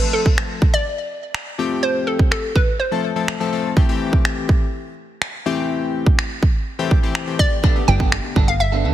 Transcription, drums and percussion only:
0.26 kick
0.38 finger snap
0.62 kick
1.34 finger snap
2.19 kick
2.32 finger snap
2.56 kick
3.28 finger snap
3.77 kick
4.13 kick
4.25 finger snap
4.49 kick
5.22 finger snap
6.06 kick
6.19 finger snap
6.43 kick
6.91 kick
7.15 finger snap
7.39 kick
7.64 kick
8.00 kick
8.12 finger snap
8.36 kick

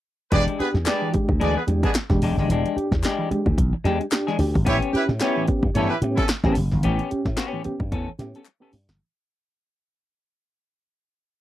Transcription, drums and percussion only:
0.32 kick, closed hi-hat
0.48 closed hi-hat
0.60 closed hi-hat
0.75 snare
0.86 snare, clap, closed hi-hat
1.14 kick, closed hi-hat
1.29 kick
1.41 closed hi-hat
1.68 closed hi-hat
1.83 kick, closed hi-hat
1.95 snare, clap, closed hi-hat
2.10 kick, snare
2.22 open hi-hat
2.38 snare
2.50 closed hi-hat
2.66 closed hi-hat
2.78 closed hi-hat
2.92 kick, snare
3.03 snare, clap, closed hi-hat
3.31 closed hi-hat
3.46 kick
3.58 kick, closed hi-hat
3.85 snare, closed hi-hat
4.01 closed hi-hat
4.12 snare, clap, closed hi-hat
4.28 snare
4.39 open hi-hat
4.55 kick
4.66 kick, closed hi-hat
4.82 closed hi-hat
4.95 closed hi-hat
5.09 snare
5.20 snare, clap, closed hi-hat
5.48 kick, closed hi-hat
5.63 kick
5.75 closed hi-hat
6.02 closed hi-hat
6.17 kick, closed hi-hat
6.29 snare, clap, closed hi-hat
6.44 kick, snare
6.55 open hi-hat
6.72 snare
6.83 closed hi-hat
6.99 closed hi-hat
7.11 closed hi-hat
7.25 kick, snare
7.37 snare, clap, closed hi-hat
7.64 closed hi-hat
7.80 kick
7.92 kick, closed hi-hat
8.19 snare, closed hi-hat
8.35 closed hi-hat
8.45 clap, closed hi-hat
8.73 open hi-hat
8.89 snare

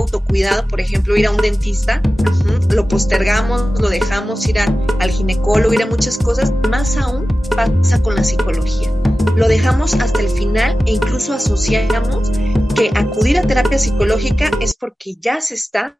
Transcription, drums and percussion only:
0.07 shaker
0.29 kick
0.44 shaker
0.51 cross-stick, shaker
0.88 shaker
0.95 kick, shaker
1.17 low bongo
1.39 cross-stick, shaker
1.53 shaker
1.61 shaker
1.83 shaker
2.04 kick, low bongo
2.19 low bongo, shaker
2.26 cross-stick, shaker
2.41 kick
2.48 low bongo
2.63 shaker
2.70 kick, shaker
2.92 low bongo
3.14 cross-stick, shaker
3.28 shaker
3.36 shaker
3.58 shaker
3.79 kick
3.94 shaker
4.01 cross-stick, shaker
4.38 shaker
4.45 kick, shaker
4.67 low bongo
4.89 cross-stick, shaker
5.03 shaker
5.11 shaker
5.33 shaker
5.54 kick, low bongo
5.69 low bongo, shaker
5.76 cross-stick, shaker
5.91 kick
5.98 low bongo
6.13 shaker
6.20 kick, shaker
6.42 low bongo
6.64 cross-stick, shaker
6.79 shaker
6.86 shaker
7.00 kick
7.08 shaker
7.30 kick
7.44 shaker
7.52 cross-stick, shaker
7.66 low bongo
7.88 shaker
7.95 kick, shaker
8.17 low bongo
8.39 cross-stick, shaker
8.54 shaker
8.61 shaker
8.83 shaker
9.05 kick, low bongo
9.20 low bongo, shaker
9.27 cross-stick, shaker
9.41 kick
9.49 low bongo
9.63 shaker
9.71 kick, shaker
9.93 low bongo
10.15 cross-stick, shaker
10.29 shaker
10.37 shaker
10.58 shaker
10.80 kick
10.95 shaker
11.02 cross-stick, shaker
11.38 shaker
11.46 kick, shaker
11.68 low bongo
11.90 cross-stick, shaker
12.04 shaker
12.12 shaker
12.34 shaker
12.55 kick, low bongo
12.70 low bongo, shaker
12.78 cross-stick, shaker
12.92 kick
13.00 low bongo
13.14 shaker
13.21 kick, shaker
13.43 low bongo
13.65 cross-stick, shaker
13.79 shaker
13.87 shaker
14.01 kick
14.09 shaker
14.31 kick
14.45 shaker
14.53 cross-stick, shaker

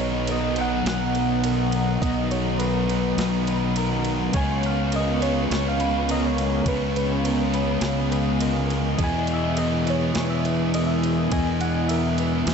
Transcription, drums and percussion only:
0.27 ride
0.56 ride
0.86 snare, ride
1.15 ride
1.44 ride
1.72 ride
2.02 kick, ride
2.31 ride
2.60 ride
2.89 ride
3.18 snare, ride
3.47 ride
3.76 ride
4.05 ride
4.33 kick, ride
4.63 ride
4.92 ride
5.22 ride
5.51 snare, ride
5.80 ride
6.09 ride
6.38 snare, ride
6.66 kick, ride
6.96 ride
7.25 ride
7.54 ride
7.81 snare, ride
8.12 ride
8.41 ride
8.70 snare, ride
8.99 kick, ride
9.27 ride
9.57 ride
9.87 ride
10.15 snare, ride
10.45 ride
10.74 ride
11.04 ride
11.32 kick, ride
11.61 ride
11.89 ride
12.18 ride
12.47 snare, ride

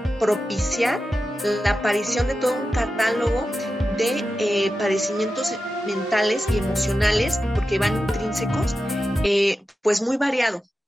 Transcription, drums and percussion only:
0.05 kick
0.32 shaker
0.59 kick
0.85 shaker
1.12 kick
1.39 shaker
1.66 kick
1.93 shaker
2.19 kick
2.46 shaker
2.73 kick
3.00 shaker
3.27 kick
3.53 shaker
3.80 kick
4.06 shaker
6.48 kick, mid tom, shaker
6.62 shaker
6.75 shaker
6.89 shaker
7.02 kick, shaker
7.15 mid tom
7.29 shaker
7.56 kick
7.82 mid tom, shaker
7.95 shaker
8.09 kick, cross-stick, shaker
8.36 shaker
8.49 mid tom
8.62 kick, shaker
8.76 shaker
8.89 shaker
9.03 shaker
9.16 kick, mid tom, shaker

